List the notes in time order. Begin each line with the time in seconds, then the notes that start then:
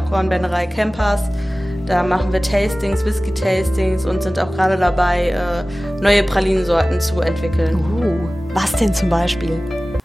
Already playing: D2 C3 F3 A3 D4 E4 C5
0.27 D5
1.00 A#1 C3 A#3 D4 G4 E5
1.96 D5
2.20 A#1 C5
2.69 A#4
2.92 C2 C3 G3 A3 E4 A4
3.41 C3 C5
3.54 C2
3.66 C2
4.14 D5
4.26 E2
4.87 G1 F3 A3 D4 E5
5.84 D5
6.08 G1 C5
6.32 A#4
6.56 A4
6.80 D2 C3 F3 A3 D4 E4 A4 E5
7.28 C5
7.53 D2
8.01 E4 D5
8.50 C5
8.74 A#1 C3 G3 A#3 D4 F4 E5
8.98 D5
9.22 C5
9.47 D4
9.70 D5
9.94 A#1 C5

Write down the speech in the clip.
Kornbänderei Campers da machen wir Tastings, Whisky-Tastings und sind auch gerade dabei, äh, neue Pralinensorten zu entwickeln. Uh, was denn zum Beispiel?